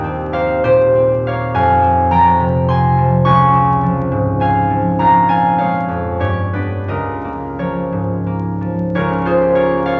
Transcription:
harp
Already playing: D#2 G4 A#4 D#5 F5 G5
0.04 C4
0.33 A#3 C5 F5
0.64 A#2 G4 C5
0.95 C4
1.26 A#3 C#5 F5
1.54 F2 F5 G#5
1.82 C4
2.10 F3 G5 A#5
2.40 C3
2.68 C4 G#5 C6
2.97 F3
3.25 C#2 G#5 C#6
3.53 C4
3.83 F3
4.12 G#2
4.40 C4 F5 G#5
4.70 F3
4.99 A#1 F5 A#5
5.28 C4 F5 G#5
5.58 G#3 C#5 F5
5.88 F2
6.20 G2 G4 C#5
6.53 B3 D4 G4 B4
6.88 C#2 A#4 D#5
7.24 A#3
7.59 F3 A#4 C#5
7.92 G#2
8.26 A#3
8.61 F3
8.95 C#2 A#4 C#5
9.11 C#4
9.25 F4 G#4 C5
9.42 G4
9.55 F4 A#4 C#5
9.71 A#3
9.85 F4 C#5 F5

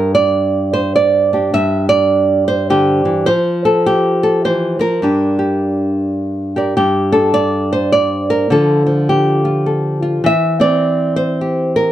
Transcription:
nylon-string guitar
Already playing: G2 A#4
0.15 D5
0.73 C5
0.96 D5
1.33 D4 G4
1.54 G2 E5
1.89 D5
2.48 C5
2.70 D3 G4
3.05 E3
3.26 F3 C5
3.65 A4
3.86 G4
4.23 A4
4.45 E3 C5
4.79 F3 A#4
5.02 G2 D4 G4
5.39 G4
6.56 G4 A#4 D5
6.77 G2 G4
7.12 D4 A4
7.34 D5
7.73 C5
7.92 D5
8.30 A#4
8.50 D3 F3 F4 A4
8.86 F3
9.09 G4
9.45 F4
9.66 A4
10.02 F4
10.24 E3 E5
10.60 C4 D5
11.16 C5
11.41 G4
11.76 A#4

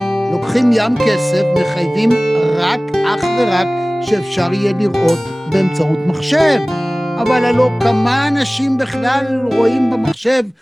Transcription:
steel-string acoustic guitar
Already playing: A#2 G3 G4
0.42 A#3 D4
0.96 D3 C5
1.56 A4
2.10 A3 A4
2.94 G4
3.23 C3 F4
4.07 G4
4.38 C3
4.94 A#2 G4
5.08 A#4
5.25 C3
5.52 D3 A4
6.40 G4
6.68 F3 F4
7.25 C3 A4
7.54 A#2
7.81 A2 G4
8.93 C4
9.51 E4 G4
10.05 D3 E4

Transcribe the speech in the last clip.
לוקחים ים כסף, מחייבים רק, אך ורק, שאפשר יהיה לראות באמצעות מחשב. אבל הלא כמה אנשים בכלל רואים במחשב